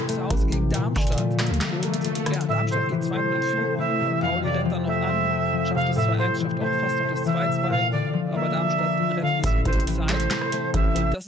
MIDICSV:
0, 0, Header, 1, 7, 480
1, 0, Start_track
1, 0, Tempo, 434783
1, 817, Time_signature, 4, 2, 24, 8
1, 12304, End_track
2, 0, Start_track
2, 0, Title_t, "Flute"
2, 0, Program_c, 0, 73
2, 2741, Note_on_c, 0, 76, 102
2, 2923, Note_off_c, 0, 76, 0
2, 2981, Note_on_c, 0, 72, 83
2, 3163, Note_off_c, 0, 72, 0
2, 3458, Note_on_c, 0, 72, 82
2, 4134, Note_off_c, 0, 72, 0
2, 4177, Note_on_c, 0, 76, 81
2, 4628, Note_off_c, 0, 76, 0
2, 4652, Note_on_c, 0, 77, 91
2, 4837, Note_off_c, 0, 77, 0
2, 4890, Note_on_c, 0, 74, 80
2, 5076, Note_off_c, 0, 74, 0
2, 5379, Note_on_c, 0, 76, 85
2, 6294, Note_off_c, 0, 76, 0
2, 6343, Note_on_c, 0, 77, 82
2, 6524, Note_off_c, 0, 77, 0
2, 6577, Note_on_c, 0, 76, 92
2, 6761, Note_off_c, 0, 76, 0
2, 6817, Note_on_c, 0, 72, 87
2, 7000, Note_off_c, 0, 72, 0
2, 7302, Note_on_c, 0, 72, 85
2, 7977, Note_off_c, 0, 72, 0
2, 8015, Note_on_c, 0, 76, 89
2, 8468, Note_off_c, 0, 76, 0
2, 8504, Note_on_c, 0, 77, 103
2, 8684, Note_off_c, 0, 77, 0
2, 8738, Note_on_c, 0, 74, 83
2, 8921, Note_off_c, 0, 74, 0
2, 9216, Note_on_c, 0, 76, 83
2, 10132, Note_off_c, 0, 76, 0
2, 10178, Note_on_c, 0, 77, 88
2, 10361, Note_off_c, 0, 77, 0
2, 10420, Note_on_c, 0, 76, 99
2, 10602, Note_off_c, 0, 76, 0
2, 10660, Note_on_c, 0, 72, 85
2, 10842, Note_off_c, 0, 72, 0
2, 11136, Note_on_c, 0, 72, 83
2, 11814, Note_off_c, 0, 72, 0
2, 11858, Note_on_c, 0, 76, 78
2, 12304, Note_off_c, 0, 76, 0
2, 12304, End_track
3, 0, Start_track
3, 0, Title_t, "Glass harmonica"
3, 0, Program_c, 1, 92
3, 2736, Note_on_c, 1, 72, 77
3, 2737, Note_on_c, 1, 57, 74
3, 2737, Note_on_c, 1, 64, 65
3, 4638, Note_off_c, 1, 57, 0
3, 4638, Note_off_c, 1, 64, 0
3, 4657, Note_on_c, 1, 57, 74
3, 4657, Note_on_c, 1, 65, 66
3, 6558, Note_off_c, 1, 65, 0
3, 6577, Note_on_c, 1, 64, 64
3, 8453, Note_off_c, 1, 72, 0
3, 8459, Note_off_c, 1, 57, 0
3, 8478, Note_off_c, 1, 64, 0
3, 8498, Note_on_c, 1, 74, 81
3, 8499, Note_on_c, 1, 58, 71
3, 8499, Note_on_c, 1, 65, 66
3, 10399, Note_off_c, 1, 58, 0
3, 10399, Note_off_c, 1, 65, 0
3, 10399, Note_off_c, 1, 74, 0
3, 10418, Note_on_c, 1, 57, 69
3, 10418, Note_on_c, 1, 64, 66
3, 10419, Note_on_c, 1, 72, 76
3, 12304, Note_off_c, 1, 57, 0
3, 12304, Note_off_c, 1, 64, 0
3, 12304, Note_off_c, 1, 72, 0
3, 12304, End_track
4, 0, Start_track
4, 0, Title_t, "Harp"
4, 0, Program_c, 2, 46
4, 0, Note_on_c, 2, 48, 78
4, 0, Note_on_c, 2, 52, 83
4, 0, Note_on_c, 2, 60, 99
4, 94, Note_on_c, 2, 57, 85
4, 322, Note_off_c, 2, 52, 0
4, 335, Note_on_c, 2, 52, 87
4, 560, Note_off_c, 2, 48, 0
4, 573, Note_on_c, 2, 48, 81
4, 633, Note_off_c, 2, 52, 0
4, 820, Note_on_c, 2, 46, 97
4, 873, Note_off_c, 2, 48, 0
4, 887, Note_off_c, 2, 57, 0
4, 1056, Note_on_c, 2, 50, 79
4, 1113, Note_off_c, 2, 46, 0
4, 1298, Note_on_c, 2, 53, 84
4, 1536, Note_on_c, 2, 58, 91
4, 1773, Note_on_c, 2, 62, 97
4, 2011, Note_off_c, 2, 58, 0
4, 2015, Note_on_c, 2, 58, 83
4, 2240, Note_off_c, 2, 53, 0
4, 2254, Note_on_c, 2, 53, 78
4, 2483, Note_off_c, 2, 50, 0
4, 2496, Note_on_c, 2, 50, 78
4, 2553, Note_off_c, 2, 53, 0
4, 2741, Note_on_c, 2, 45, 90
4, 2793, Note_off_c, 2, 50, 0
4, 2807, Note_off_c, 2, 58, 0
4, 2979, Note_on_c, 2, 48, 77
4, 3033, Note_off_c, 2, 45, 0
4, 3174, Note_off_c, 2, 60, 0
4, 3218, Note_on_c, 2, 52, 94
4, 3456, Note_on_c, 2, 57, 85
4, 3696, Note_on_c, 2, 60, 107
4, 3937, Note_off_c, 2, 57, 0
4, 3941, Note_on_c, 2, 57, 93
4, 4165, Note_off_c, 2, 52, 0
4, 4178, Note_on_c, 2, 52, 82
4, 4408, Note_off_c, 2, 48, 0
4, 4422, Note_on_c, 2, 48, 82
4, 4473, Note_off_c, 2, 52, 0
4, 4656, Note_on_c, 2, 41, 94
4, 4713, Note_off_c, 2, 48, 0
4, 4864, Note_off_c, 2, 62, 0
4, 4895, Note_on_c, 2, 48, 85
4, 5136, Note_on_c, 2, 53, 90
4, 5372, Note_off_c, 2, 57, 0
4, 5377, Note_on_c, 2, 57, 78
4, 5611, Note_off_c, 2, 60, 0
4, 5615, Note_on_c, 2, 60, 104
4, 5852, Note_off_c, 2, 57, 0
4, 5856, Note_on_c, 2, 57, 87
4, 6087, Note_off_c, 2, 53, 0
4, 6100, Note_on_c, 2, 53, 88
4, 6330, Note_off_c, 2, 48, 0
4, 6343, Note_on_c, 2, 48, 86
4, 6393, Note_off_c, 2, 53, 0
4, 6578, Note_on_c, 2, 45, 96
4, 6633, Note_off_c, 2, 41, 0
4, 6633, Note_off_c, 2, 48, 0
4, 6812, Note_on_c, 2, 48, 82
4, 6873, Note_off_c, 2, 45, 0
4, 7057, Note_on_c, 2, 52, 85
4, 7291, Note_off_c, 2, 57, 0
4, 7296, Note_on_c, 2, 57, 94
4, 7537, Note_off_c, 2, 60, 0
4, 7541, Note_on_c, 2, 60, 104
4, 7770, Note_off_c, 2, 57, 0
4, 7775, Note_on_c, 2, 57, 83
4, 8002, Note_off_c, 2, 52, 0
4, 8015, Note_on_c, 2, 52, 91
4, 8240, Note_off_c, 2, 48, 0
4, 8253, Note_on_c, 2, 48, 81
4, 8313, Note_off_c, 2, 52, 0
4, 8499, Note_on_c, 2, 46, 99
4, 8553, Note_off_c, 2, 48, 0
4, 8565, Note_off_c, 2, 57, 0
4, 8736, Note_on_c, 2, 50, 80
4, 8793, Note_off_c, 2, 46, 0
4, 8979, Note_on_c, 2, 53, 86
4, 9216, Note_on_c, 2, 58, 92
4, 9454, Note_on_c, 2, 62, 102
4, 9691, Note_off_c, 2, 58, 0
4, 9696, Note_on_c, 2, 58, 83
4, 9921, Note_off_c, 2, 53, 0
4, 9934, Note_on_c, 2, 53, 80
4, 10164, Note_off_c, 2, 50, 0
4, 10177, Note_on_c, 2, 50, 84
4, 10233, Note_off_c, 2, 53, 0
4, 10421, Note_on_c, 2, 45, 91
4, 10473, Note_off_c, 2, 50, 0
4, 10487, Note_off_c, 2, 58, 0
4, 10658, Note_on_c, 2, 48, 80
4, 10713, Note_off_c, 2, 45, 0
4, 10853, Note_off_c, 2, 60, 0
4, 10899, Note_on_c, 2, 52, 91
4, 11136, Note_on_c, 2, 57, 89
4, 11376, Note_on_c, 2, 60, 110
4, 11616, Note_off_c, 2, 57, 0
4, 11620, Note_on_c, 2, 57, 97
4, 11842, Note_off_c, 2, 52, 0
4, 11855, Note_on_c, 2, 52, 84
4, 12085, Note_off_c, 2, 48, 0
4, 12099, Note_on_c, 2, 48, 80
4, 12153, Note_off_c, 2, 52, 0
4, 12304, Note_off_c, 2, 48, 0
4, 12304, Note_off_c, 2, 57, 0
4, 12304, Note_off_c, 2, 60, 0
4, 12304, Note_off_c, 2, 62, 0
4, 12304, End_track
5, 0, Start_track
5, 0, Title_t, "808-style bass"
5, 0, Program_c, 3, 38
5, 337, Note_on_c, 3, 33, 106
5, 798, Note_off_c, 3, 33, 0
5, 1058, Note_on_c, 3, 46, 106
5, 1658, Note_on_c, 3, 38, 101
5, 1674, Note_off_c, 3, 46, 0
5, 1777, Note_off_c, 3, 38, 0
5, 10418, Note_on_c, 3, 33, 109
5, 10648, Note_off_c, 3, 33, 0
5, 10659, Note_on_c, 3, 33, 104
5, 11349, Note_off_c, 3, 33, 0
5, 11857, Note_on_c, 3, 33, 108
5, 12304, Note_off_c, 3, 33, 0
5, 12304, End_track
6, 0, Start_track
6, 0, Title_t, "Swell"
6, 0, Program_c, 4, 103
6, 818, Note_on_c, 4, 60, 89
6, 2738, Note_off_c, 4, 60, 0
6, 12304, End_track
7, 0, Start_track
7, 0, Title_t, "Drums"
7, 98, Note_on_c, 9, 42, 84
7, 208, Note_off_c, 9, 42, 0
7, 336, Note_on_c, 9, 42, 74
7, 337, Note_on_c, 9, 36, 99
7, 447, Note_off_c, 9, 36, 0
7, 447, Note_off_c, 9, 42, 0
7, 577, Note_on_c, 9, 42, 77
7, 687, Note_off_c, 9, 42, 0
7, 818, Note_on_c, 9, 42, 84
7, 928, Note_off_c, 9, 42, 0
7, 1058, Note_on_c, 9, 36, 92
7, 1058, Note_on_c, 9, 42, 48
7, 1119, Note_off_c, 9, 42, 0
7, 1119, Note_on_c, 9, 42, 61
7, 1169, Note_off_c, 9, 36, 0
7, 1178, Note_off_c, 9, 42, 0
7, 1178, Note_on_c, 9, 42, 70
7, 1238, Note_off_c, 9, 42, 0
7, 1238, Note_on_c, 9, 42, 82
7, 1299, Note_off_c, 9, 42, 0
7, 1299, Note_on_c, 9, 42, 76
7, 1410, Note_off_c, 9, 42, 0
7, 1537, Note_on_c, 9, 46, 61
7, 1538, Note_on_c, 9, 42, 80
7, 1539, Note_on_c, 9, 37, 72
7, 1539, Note_on_c, 9, 38, 98
7, 1542, Note_on_c, 9, 39, 75
7, 1618, Note_off_c, 9, 42, 0
7, 1618, Note_on_c, 9, 42, 64
7, 1647, Note_off_c, 9, 46, 0
7, 1649, Note_off_c, 9, 37, 0
7, 1649, Note_off_c, 9, 38, 0
7, 1653, Note_off_c, 9, 39, 0
7, 1697, Note_off_c, 9, 42, 0
7, 1697, Note_on_c, 9, 42, 46
7, 1777, Note_off_c, 9, 42, 0
7, 1777, Note_on_c, 9, 38, 117
7, 1777, Note_on_c, 9, 42, 75
7, 1780, Note_on_c, 9, 39, 88
7, 1887, Note_off_c, 9, 38, 0
7, 1888, Note_off_c, 9, 42, 0
7, 1891, Note_off_c, 9, 39, 0
7, 2017, Note_on_c, 9, 42, 74
7, 2128, Note_off_c, 9, 42, 0
7, 2137, Note_on_c, 9, 42, 73
7, 2248, Note_off_c, 9, 42, 0
7, 2258, Note_on_c, 9, 42, 61
7, 2368, Note_off_c, 9, 42, 0
7, 2377, Note_on_c, 9, 42, 61
7, 2488, Note_off_c, 9, 42, 0
7, 2498, Note_on_c, 9, 37, 94
7, 2498, Note_on_c, 9, 42, 74
7, 2498, Note_on_c, 9, 46, 56
7, 2578, Note_off_c, 9, 42, 0
7, 2578, Note_on_c, 9, 42, 59
7, 2608, Note_off_c, 9, 37, 0
7, 2608, Note_off_c, 9, 46, 0
7, 2658, Note_off_c, 9, 42, 0
7, 2658, Note_on_c, 9, 42, 43
7, 2769, Note_off_c, 9, 42, 0
7, 10417, Note_on_c, 9, 42, 87
7, 10418, Note_on_c, 9, 36, 127
7, 10528, Note_off_c, 9, 42, 0
7, 10529, Note_off_c, 9, 36, 0
7, 10658, Note_on_c, 9, 42, 48
7, 10659, Note_on_c, 9, 36, 96
7, 10738, Note_off_c, 9, 42, 0
7, 10738, Note_on_c, 9, 42, 65
7, 10769, Note_off_c, 9, 36, 0
7, 10818, Note_off_c, 9, 42, 0
7, 10818, Note_on_c, 9, 42, 84
7, 10899, Note_off_c, 9, 42, 0
7, 10899, Note_on_c, 9, 42, 80
7, 11010, Note_off_c, 9, 42, 0
7, 11138, Note_on_c, 9, 42, 50
7, 11139, Note_on_c, 9, 38, 100
7, 11142, Note_on_c, 9, 39, 79
7, 11248, Note_off_c, 9, 42, 0
7, 11249, Note_off_c, 9, 38, 0
7, 11253, Note_off_c, 9, 39, 0
7, 11258, Note_on_c, 9, 42, 82
7, 11368, Note_off_c, 9, 42, 0
7, 11378, Note_on_c, 9, 38, 114
7, 11378, Note_on_c, 9, 42, 75
7, 11381, Note_on_c, 9, 39, 96
7, 11488, Note_off_c, 9, 38, 0
7, 11489, Note_off_c, 9, 42, 0
7, 11492, Note_off_c, 9, 39, 0
7, 11497, Note_on_c, 9, 37, 93
7, 11608, Note_off_c, 9, 37, 0
7, 11618, Note_on_c, 9, 42, 87
7, 11728, Note_off_c, 9, 42, 0
7, 11857, Note_on_c, 9, 36, 103
7, 11857, Note_on_c, 9, 42, 73
7, 11967, Note_off_c, 9, 36, 0
7, 11967, Note_off_c, 9, 42, 0
7, 12098, Note_on_c, 9, 42, 79
7, 12208, Note_off_c, 9, 42, 0
7, 12304, End_track
0, 0, End_of_file